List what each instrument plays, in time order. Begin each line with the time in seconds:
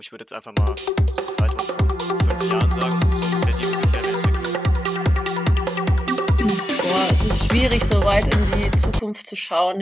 0.57 ambient pad F3 F4, synth arpeggio sound G4, kick, closed hi-hat, high bongo
0.67 synth arpeggio sound G4, closed hi-hat
0.77 synth arpeggio sound B4, open hi-hat
0.87 synth arpeggio sound G4, closed hi-hat
0.98 synth arpeggio sound G4, kick, closed hi-hat
1.08 synth arpeggio sound B4, closed hi-hat
1.18 synth arpeggio sound G4, open hi-hat, high bongo
1.28 synth arpeggio sound G4, closed hi-hat
1.38 synth arpeggio sound B4, kick, closed hi-hat
1.49 synth arpeggio sound G4, closed hi-hat
1.59 synth arpeggio sound G4, open hi-hat
1.69 synth arpeggio sound B4, closed hi-hat, high bongo
1.79 synth arpeggio sound G4, kick, closed hi-hat
1.89 synth arpeggio sound G4, closed hi-hat
2.00 synth arpeggio sound B4, open hi-hat
2.10 synth arpeggio sound G4, closed hi-hat
2.20 synth arpeggio sound G4, kick, closed hi-hat
2.30 synth arpeggio sound B4, closed hi-hat, high bongo
2.40 synth arpeggio sound G4, open hi-hat
2.51 synth arpeggio sound G4, closed hi-hat
2.61 synth arpeggio sound B4, kick, closed hi-hat
2.71 synth arpeggio sound G4, closed hi-hat
2.81 synth arpeggio sound G4, open hi-hat, high bongo
2.91 synth arpeggio sound B4, closed hi-hat
3.02 synth arpeggio sound G4, kick, closed hi-hat
3.12 synth arpeggio sound G4, closed hi-hat
3.22 synth arpeggio sound B4, open hi-hat
3.32 synth arpeggio sound G4, closed hi-hat
3.42 synth arpeggio sound G4, kick, closed hi-hat, high bongo
3.53 synth arpeggio sound B4, closed hi-hat
3.63 synth arpeggio sound G4, open hi-hat
3.73 synth arpeggio sound G4, closed hi-hat
3.83 synth arpeggio sound B4, kick, closed hi-hat
3.93 synth arpeggio sound G4, closed hi-hat, high bongo
4.04 synth arpeggio sound G4, open hi-hat
4.14 synth arpeggio sound B4, closed hi-hat
4.24 synth arpeggio sound G4, kick, closed hi-hat
4.34 synth arpeggio sound G4, closed hi-hat
4.44 synth arpeggio sound B4, open hi-hat
4.55 synth arpeggio sound G4, closed hi-hat, high bongo
4.65 synth arpeggio sound G4, kick, closed hi-hat
4.75 synth arpeggio sound B4, closed hi-hat
4.85 synth arpeggio sound G4, open hi-hat
4.96 synth arpeggio sound G4, closed hi-hat
5.06 synth arpeggio sound B4, kick, closed hi-hat, high bongo
5.16 synth arpeggio sound G4, closed hi-hat
5.26 synth arpeggio sound G4, open hi-hat
5.36 synth arpeggio sound B4, closed hi-hat
5.47 synth arpeggio sound G4, kick, closed hi-hat
5.57 synth arpeggio sound G4, closed hi-hat
5.67 synth arpeggio sound B4, open hi-hat, high bongo
5.77 synth arpeggio sound G4, closed hi-hat
5.87 synth arpeggio sound G4, kick, closed hi-hat
5.98 synth arpeggio sound B4, closed hi-hat
6.08 synth arpeggio sound G4, open hi-hat
6.18 synth arpeggio sound G4, closed hi-hat, high bongo
6.28 synth arpeggio sound B4, kick, closed hi-hat, reverse cymbal
6.38 synth arpeggio sound G4, closed hi-hat
6.49 synth arpeggio sound G4, open hi-hat
6.59 synth arpeggio sound G4, closed hi-hat
6.69 synth arpeggio sound D5, snare, closed hi-hat
6.79 synth arpeggio sound B4, snare, closed hi-hat, high bongo
6.89 synth arpeggio sound G4, open hi-hat
6.96 synth arpeggio sound B4, snare, closed hi-hat
7.10 kick, closed hi-hat, crash
7.20 analog synth bass G1, closed hi-hat
7.30 analog synth bass G1, open hi-hat, high bongo
7.40 analog synth bass G1, closed hi-hat
7.51 kick, clap, closed hi-hat, high bongo
7.61 analog synth bass G1, closed hi-hat
7.71 analog synth bass G1, open hi-hat
7.81 analog synth bass G1, closed hi-hat, high bongo
7.91 kick, closed hi-hat
8.02 analog synth bass G1, closed hi-hat, high bongo
8.12 analog synth bass G1, open hi-hat
8.22 analog synth bass G1, closed hi-hat
8.32 kick, clap, closed hi-hat, high bongo
8.42 analog synth bass G1, closed hi-hat
8.53 analog synth bass G1, open hi-hat, high bongo
8.63 analog synth bass G1, closed hi-hat
8.73 kick, closed hi-hat
8.83 analog synth bass G1, closed hi-hat, high bongo
8.93 analog synth bass G1, open hi-hat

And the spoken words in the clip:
Ich würde jetzt einfach mal so einen Zeitraum von fünf Jahren sagen, so ungefähr die ungefähre Entwicklung. Boah, es ist schwierig, so weit in die Zukunft zu schauen.